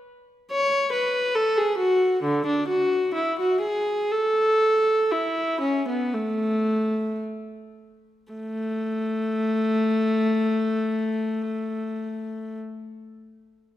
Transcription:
viola
0.51 C#5
0.93 B4
1.35 A4
1.57 G#4
1.78 F#4
2.23 D3
2.47 D4
2.69 F#4
3.15 E4
3.40 F#4
3.61 G#4
4.11 A4
5.12 E4
5.61 C#4
5.89 B3
6.14 A3
8.32 A3

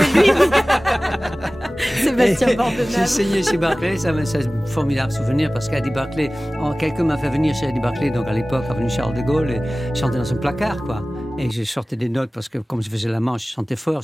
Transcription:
pipe organ
Already playing: D1 D2 F#4 A4 D5
0.08 A3
0.26 F#3
0.43 A3
0.61 C#4 C#5
0.80 A3
0.97 C#4 F#4 A4 D5
1.15 F#3
1.32 C#4
1.50 A3
1.67 E1 E2 G#4 B4 E5
1.84 G#3
2.02 A3
2.19 G#3
2.36 E3 F4 G#4 C#5
2.54 G#3
2.70 D4
2.88 G#3
3.05 D4 F4 G#4 B4
3.23 E3
3.40 D4
3.57 G#3
3.76 A1 A2 C#4 E4 A4
3.94 E3
4.12 F#3 A4 D5
4.29 E3
4.46 C#4
4.63 E3
4.80 A3 C#5
4.98 C#4
5.15 A3 A4 C#5 E5
5.32 E3
5.50 A3
5.68 C#4
5.85 A1 A2 A4 C#5 F#5
6.03 C#4
6.19 D4
6.37 C#4
6.54 A3 C#5 F#5 A5
6.72 C#4
6.90 A3
7.07 C#4
7.25 A3 C#5 F#5 A5
7.42 F#3
7.59 C#4
7.77 A3
7.95 B1 B2 B4 D5 G#5
8.13 G#3
8.30 A3
8.47 G#3
8.66 D4
8.84 G#3
9.01 B3 E5
9.19 D4
9.37 B3 G#4 B4 D5
9.56 G#3
9.73 B3
9.90 D4
10.08 C#2 C#3 F4 G#4 C#5
10.26 F3
10.43 F#3
10.62 F3
10.80 D4 F4 G#4
10.98 F3
11.16 B3
11.33 D4

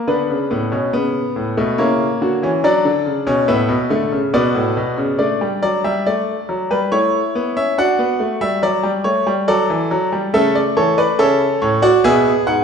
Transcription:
grand piano
0.07 D3 B3 D4 B4
0.30 C#3
0.51 A2 B3
0.72 B2 C#4
0.93 C#3 B3
1.36 A2
1.57 B2 A3
1.78 C#3 A#3 E4 C#5
2.22 D3 F#4
2.43 E3 C#4
2.64 F#3 D4 D5
2.85 D3
3.06 C#3
3.27 B2 C#4
3.48 A2 B3 E5
3.69 B2
3.90 D3 A3
4.12 C#3
4.34 B2 B3 F#4 D5
4.55 A2
4.77 B2
4.98 C#3
5.19 A3 D4 D5
5.41 G3
5.62 F#3 D5
5.84 G3 E5
6.06 A3 D5
6.49 F#3
6.71 G3 B4
6.92 A3 E4 C#5
7.35 B3
7.57 C#4 E5
7.78 D4 F#4 F#5
7.99 B3
8.20 A3
8.41 G3 E5
8.63 F#3 D5
8.83 G3
9.04 A3 C#5
9.27 G3
9.48 F#3 A4 D5
9.70 E3
9.91 F#3
10.12 G3
10.34 C#3 A3 A4 E5
10.55 D5
10.77 E3 A4 C#5
10.98 B4 D5
11.19 C#3 C#4 A4 E5
11.62 A2 C#5
11.82 F#4 D5
12.04 B2 B3 G#4 E5
12.47 G#2 F#5

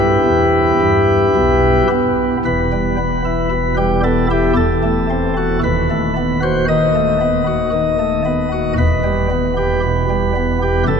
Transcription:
pipe organ
Already playing: G2 E4 G4 B4
0.26 E2
0.81 G2
1.35 B1 B2
1.91 B3
2.45 E1 E2 B4
2.72 G3
2.98 B3
3.25 E4
3.51 B2
3.77 G3 G4
4.04 B3 A4
4.31 E4 G4
4.56 E1 E2 A4
4.83 A3
5.10 C4
5.37 F#4
5.63 D#1 D#2 B4
5.90 A3
6.17 B3
6.43 F#4 C5
6.68 D#3 D#5
6.95 A3
7.21 B3
7.47 F#4
7.72 D#3
7.99 A3
8.25 B3
8.52 F#4
8.78 E1 E2 B4
9.04 G3
9.30 B3
9.57 G4
9.83 B2
10.10 G3
10.36 B3
10.62 G4
10.88 F#1 F#2 A4

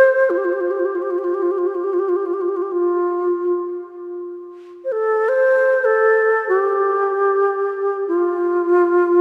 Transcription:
xiao
Already playing: C5
0.30 F4
0.37 G4
0.45 F4
0.53 G4
0.61 F4
0.71 G4
0.80 F4
0.85 G4
0.95 F4
1.02 G4
1.10 F4
1.18 G4
1.24 F4
1.34 G4
1.42 F4
1.51 G4
1.58 F4
1.67 G4
1.75 F4
1.84 G4
1.93 F4
1.99 G4
2.09 F4
2.16 G4
2.26 F4
2.34 G4
2.41 F4
2.49 G4
2.57 F4
2.62 G4
2.72 F4
4.85 C5
4.92 A4
5.29 C5
5.85 A4
6.49 G4
8.08 F4

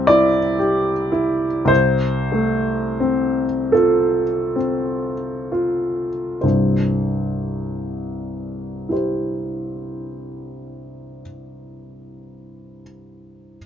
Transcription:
upright piano
Already playing: C2 G3 C4 E5
0.07 E4 D5
0.59 G4
1.12 E4
1.65 C2 C5
2.32 A3
3.00 C4
3.72 F4 A4
4.56 C4
5.52 F4
6.41 C2 G2 C5
8.89 E4 G4 C5

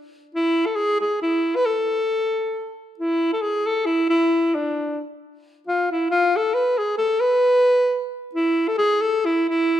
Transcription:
alto saxophone
0.35 E4
0.66 A4
0.76 G#4
1.01 G#4
1.22 E4
1.55 B4
1.66 A4
3.00 E4
3.33 A4
3.42 G#4
3.67 A4
3.86 E4
4.10 E4
4.55 D4
5.67 F4
5.92 E4
6.11 F4
6.37 A4
6.54 B4
6.78 G#4
6.98 A4
7.20 B4
8.35 E4
8.68 A4
8.78 G#4
9.02 A4
9.25 E4
9.49 E4

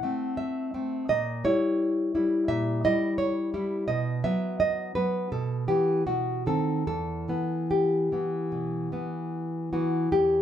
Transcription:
nylon-string guitar
Already playing: F#5
0.03 A3 C4
0.37 E5
0.74 A3 C4
1.09 A#2 D#5
1.44 G3 E4 C#5
2.15 G3 E4
2.48 A#2 E5
2.85 G3 E4 D#5
3.18 C#5
3.54 G3 E4
3.88 B2 D#5
4.24 F#3 B3 E5
4.60 D#5
4.95 F#3 B3 B4
5.32 B2 A4
5.68 E3 B3 G4
6.07 B2 F#4
6.46 D#3 C4 A4
6.87 E2 A4
7.28 E3 B3
7.71 G4
8.12 E3 B3
8.52 B2
8.92 E3 B3
9.73 E3 B3 F#4
10.12 E2 G4

